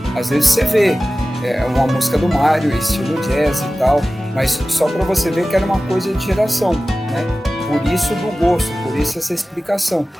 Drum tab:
HH |xxxxxxx-x-xxxxx-|x-xxx-x-xxx-xxx-|xxxxxxx-x-xxxxx-|x-xxx-x-xxx-xxxx|
SD |r-r--r-r-r--r--r|r-r--r-r-r--r--r|r-r--r-r-r--r--r|r-r--r-r-r--r--r|
BD |o--oo--oo--oo--o|o--oo--oo--oo--o|o--oo--oo--oo--o|o--oo--oo--oo--o|